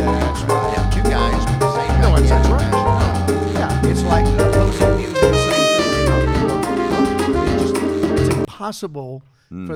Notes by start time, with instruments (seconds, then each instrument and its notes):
Already playing: upright bass D2, upright piano F#3 C4 D#4
0.07 upright piano B4 B5, high conga, low agogo, maracas
0.21 cowbell, high conga, short guiro, maracas
0.35 upright bass A1, cowbell, high conga, short guiro, maracas
0.49 upright piano C5 F#5 A5 C6, cowbell, high conga, low agogo, long guiro, maracas
0.63 upright bass A1, upright piano A4 D#5 F#5 A5, high conga, maracas
0.77 upright bass G1, cowbell, high conga, low agogo, short guiro, maracas
0.91 high conga, low agogo, short guiro, maracas
1.03 upright piano A3 A#3 F4, cowbell, high conga, low agogo, long guiro, maracas
1.18 upright piano C5 C6, high conga, maracas
1.33 cowbell, high conga, low agogo, short guiro, maracas
1.47 upright bass A#1, cowbell, high conga, low conga, low agogo, short guiro, maracas
1.61 upright piano D5 G5 A#5 D6, cowbell, high conga, low conga, long guiro, maracas
1.75 upright piano A#4 F5 G5 A#5, high conga, low agogo, maracas
1.89 upright bass C2, cowbell, high conga, low timbale, low agogo, short guiro, maracas
2.03 high conga, short guiro, maracas
2.15 upright piano E3 G3 A#3 D4, cowbell, low agogo, long guiro, maracas
2.30 upright piano A#4 E5 G5 A#5, low agogo, maracas
2.45 cowbell, high conga, short guiro, maracas
2.59 upright bass G2, cowbell, high conga, short guiro, maracas
2.72 upright piano C5 G5 A5 C6, cowbell, high conga, low agogo, long guiro, maracas
2.86 upright bass G2, upright piano A#4 E5 G5 A#5, high conga, maracas
3.00 upright bass F2, cowbell, high conga, low timbale, low agogo, short guiro, maracas
3.14 high conga, low agogo, short guiro, maracas
3.27 upright piano D#3 G3 A3 D4, cowbell, low agogo, long guiro, maracas
3.41 high conga, maracas
3.55 cowbell, high conga, low agogo, short guiro, maracas
3.69 upright bass D2, cowbell, high conga, low conga, low agogo, short guiro, maracas
3.82 upright piano F#3 A#3 C4, cowbell, high conga, low conga, long guiro, maracas
3.97 high conga, low agogo, maracas
4.11 upright bass G1, upright piano G#4 G#5, cowbell, high conga, low agogo, short guiro, maracas
4.25 high conga, short guiro, maracas
4.38 upright bass G1, upright piano G4 A#4 D5, cowbell, high conga, high timbale, long guiro, maracas
4.53 upright bass G1, upright piano G4 A#4 D5, cowbell, high conga, high timbale, long guiro, maracas
4.80 upright bass G1, upright piano G4 A#4 D5, cowbell, high conga, high timbale, long guiro, maracas
5.13 bansuri C5, trumpet C5
5.22 upright bass C2, upright piano G#4 A#4 C5, cowbell, high conga, high timbale, long guiro, maracas
5.33 bansuri D#5, trumpet D#5
5.50 bansuri D#5, trumpet D#5, high bongo, high conga, high timbale, long guiro, maracas
5.56 upright piano A3 D4 D#4 G4
5.64 high bongo, high conga, maracas
5.78 bansuri D5, trumpet D5, high bongo, high conga, high timbale, short guiro, maracas
5.85 upright piano A3 D4 D#4 G4
5.92 upright bass C2, high conga, low conga, high timbale, short guiro, maracas
6.06 bansuri C5, trumpet C5, high bongo, high conga, low conga, long guiro, maracas
6.12 upright piano A3 D4 D#4 G4
6.21 high bongo, high timbale, maracas
6.25 bansuri A4, trumpet A4
6.34 upright bass A#1, high bongo, low bongo, high conga, high timbale, low timbale, short guiro, maracas
6.41 upright piano A3 D4 D#4 A4, bansuri G4
6.45 trumpet G4, high conga, short guiro, maracas
6.50 high bongo
6.62 bansuri F4, trumpet F4, high bongo, high conga, high timbale, long guiro, maracas
6.69 upright piano G#3 C4 D4 G4
6.76 bansuri F4, trumpet F4, high bongo, high conga, high timbale, maracas
6.90 bansuri G4, trumpet G4, high bongo, high conga, short guiro, maracas
6.98 upright piano G#3 C4 D4 G4
7.05 upright bass F2, high conga, high timbale, short guiro, maracas
7.18 bansuri G#4, trumpet G#4, high bongo, high conga, high timbale, long guiro, maracas
7.25 upright piano G#3 C4 D4 G4
7.33 upright bass D#2, bansuri F4, trumpet F4, high bongo, high conga, maracas
7.47 upright bass F2, high bongo, low bongo, high conga, high timbale, low timbale, short guiro, maracas
7.53 upright piano G#3 C4 D4 G4
7.60 high bongo, high conga, short guiro, maracas
7.74 high bongo, high conga, high timbale, long guiro, maracas
7.81 upright piano A3 D4 D#4 G4
7.89 high bongo, high conga, maracas
8.03 high bongo, high conga, high timbale, short guiro, maracas
8.09 upright piano A3 D4 D#4 G4
8.17 upright bass F2, high conga, low conga, high timbale, short guiro, maracas
8.31 high bongo, high conga, low conga, maracas
8.37 upright piano A3 D4 D#4 G4